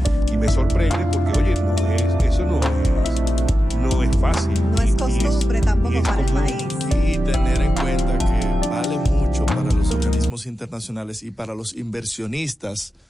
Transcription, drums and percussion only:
0.06 kick loud
0.06 closed hi-hat medium
0.28 closed hi-hat soft
0.48 kick medium
0.48 closed hi-hat medium
0.70 kick medium
0.70 closed hi-hat medium
0.91 clap loud
0.91 closed hi-hat medium
1.13 closed hi-hat medium
1.34 kick medium
1.34 closed hi-hat medium
1.56 closed hi-hat soft
1.78 closed hi-hat medium
1.98 closed hi-hat medium
2.19 kick loud
2.19 closed hi-hat medium
2.62 clap loud
2.62 closed hi-hat medium
2.84 kick medium
2.84 closed hi-hat soft
3.06 closed hi-hat medium
3.06 open hi-hat medium
3.16 closed hi-hat medium
3.27 closed hi-hat medium
3.38 closed hi-hat medium
3.49 kick loud
3.49 closed hi-hat medium
3.70 closed hi-hat soft
3.91 closed hi-hat medium
4.13 kick medium
4.13 closed hi-hat medium
4.34 clap loud
4.34 closed hi-hat medium
4.56 closed hi-hat medium
4.77 kick medium
4.77 closed hi-hat medium
4.99 closed hi-hat soft
5.20 closed hi-hat medium
5.41 closed hi-hat medium
5.62 kick loud
5.62 closed hi-hat medium
6.05 clap loud
6.05 closed hi-hat medium
6.28 closed hi-hat medium
6.48 closed hi-hat medium
6.48 open hi-hat medium
6.59 closed hi-hat medium
6.70 closed hi-hat medium
6.81 closed hi-hat medium
6.91 kick loud
6.91 closed hi-hat medium
7.13 closed hi-hat soft
7.34 kick medium
7.34 closed hi-hat medium
7.55 kick medium
7.55 closed hi-hat medium
7.77 clap loud
7.77 closed hi-hat medium
7.99 closed hi-hat medium
8.20 kick medium
8.20 closed hi-hat medium
8.42 closed hi-hat soft
8.63 closed hi-hat medium
8.84 closed hi-hat medium
9.05 kick loud
9.05 closed hi-hat medium
9.48 clap loud
9.48 closed hi-hat medium
9.70 kick medium
9.70 closed hi-hat medium
9.91 closed hi-hat medium
9.91 open hi-hat medium
10.02 closed hi-hat medium
10.13 closed hi-hat medium
10.24 closed hi-hat medium

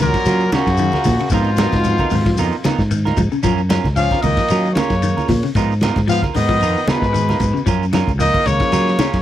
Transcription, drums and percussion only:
0.00 snare soft
0.00 low conga medium
0.00 shekere medium
0.14 kick medium
0.14 snare soft
0.14 ride bell medium
0.14 shekere soft
0.25 ride bell medium
0.25 high conga medium
0.25 shekere medium
0.41 shekere soft
0.52 snare medium
0.52 ride bell medium
0.52 high conga loud
0.52 shekere medium
0.66 kick medium
0.66 snare soft
0.66 ride bell medium
0.66 shekere soft
0.77 ride bell medium
0.77 shekere medium
0.92 snare soft
0.92 high conga medium
0.92 shekere soft
1.04 kick medium
1.04 snare soft
1.04 open hi-hat medium
1.04 high conga medium
1.04 low conga medium
1.04 shekere medium
1.19 ride bell medium
1.19 shekere soft
1.30 kick medium
1.30 ride bell soft
1.30 low conga medium
1.30 shekere loud
1.44 shekere soft
1.57 snare medium
1.57 ride bell medium
1.57 high conga loud
1.57 shekere medium
1.72 kick medium
1.72 snare soft
1.72 ride bell soft
1.72 high conga medium
1.72 shekere soft
1.84 ride bell soft
1.84 low conga medium
1.84 shekere medium
1.98 kick medium
1.98 high conga medium
1.98 shekere soft
2.10 open hi-hat medium
2.10 low conga medium
2.10 shekere medium
2.25 kick medium
2.25 snare soft
2.25 ride bell medium
2.25 shekere soft
2.37 ride bell medium
2.37 high conga medium
2.37 shekere loud
2.52 shekere soft
2.64 snare medium
2.64 ride bell medium
2.64 high conga loud
2.64 shekere medium
2.78 kick medium
2.78 snare soft
2.78 shekere soft
2.91 ride bell medium
2.91 shekere medium
3.05 snare soft
3.05 high conga medium
3.05 shekere soft
3.17 kick medium
3.17 ride bell medium
3.17 high conga medium
3.17 low conga medium
3.17 shekere medium
3.32 shekere soft
3.43 kick loud
3.43 ride bell medium
3.43 low conga medium
3.43 shekere loud
3.57 shekere soft
3.70 snare medium
3.70 ride bell medium
3.70 high conga medium
3.70 shekere medium
3.84 kick medium
3.84 snare soft
3.84 high conga medium
3.84 shekere soft
3.96 ride bell medium
3.96 shekere medium
4.11 kick medium
4.11 snare soft
4.11 high conga medium
4.11 shekere soft
4.22 ride bell medium
4.22 low conga medium
4.22 shekere medium
4.37 kick medium
4.37 snare soft
4.37 ride bell medium
4.37 shekere soft
4.48 ride bell medium
4.48 shekere medium
4.65 shekere soft
4.75 snare medium
4.75 ride bell medium
4.75 high conga loud
4.75 shekere medium
4.90 kick medium
4.90 snare soft
4.90 ride bell medium
4.90 shekere soft
5.02 ride bell medium
5.02 shekere medium
5.18 high conga medium
5.18 shekere soft
5.28 kick medium
5.28 snare soft
5.28 open hi-hat medium
5.28 high conga medium
5.28 low conga medium
5.28 shekere medium
5.43 ride bell soft
5.43 shekere soft
5.55 kick loud
5.55 ride bell soft
5.55 shekere loud
5.72 shekere soft
5.81 snare medium
5.81 ride bell medium
5.81 high conga loud
5.81 shekere medium
5.96 kick medium
5.96 snare soft
5.96 ride bell soft
5.96 high conga medium
5.96 shekere soft
6.08 ride bell medium
6.08 low conga medium
6.08 shekere medium
6.23 kick medium
6.23 snare soft
6.23 high conga medium
6.23 shekere soft
6.34 snare soft
6.34 open hi-hat medium
6.34 low conga medium
6.34 shekere medium
6.49 kick medium
6.49 ride bell medium
6.49 shekere soft
6.61 ride bell soft
6.61 shekere medium
6.77 shekere soft
6.87 snare medium
6.87 ride bell medium
6.87 high conga loud
6.87 shekere medium
7.02 kick medium
7.02 snare soft
7.02 shekere soft
7.14 ride bell medium
7.14 shekere medium
7.29 snare soft
7.29 high conga medium
7.29 shekere soft
7.40 kick medium
7.40 ride bell medium
7.40 low conga medium
7.40 shekere medium
7.57 shekere soft
7.66 kick medium
7.66 ride bell medium
7.66 shekere loud
7.83 shekere soft
7.93 snare medium
7.93 ride bell medium
7.93 high conga medium
7.93 shekere medium
8.08 kick medium
8.08 high conga medium
8.08 shekere soft
8.19 ride bell soft
8.19 low conga medium
8.19 shekere medium
8.34 kick medium
8.34 high conga medium
8.34 shekere soft
8.46 ride bell medium
8.46 low conga medium
8.46 shekere medium
8.60 kick medium
8.60 snare soft
8.60 ride bell medium
8.60 shekere soft
8.72 ride bell medium
8.72 high conga medium
8.72 shekere medium
8.87 snare soft
8.87 shekere soft
8.99 snare medium
8.99 ride bell medium
8.99 high conga loud
8.99 shekere medium
9.13 kick medium
9.13 snare soft
9.13 ride bell medium
9.13 shekere soft

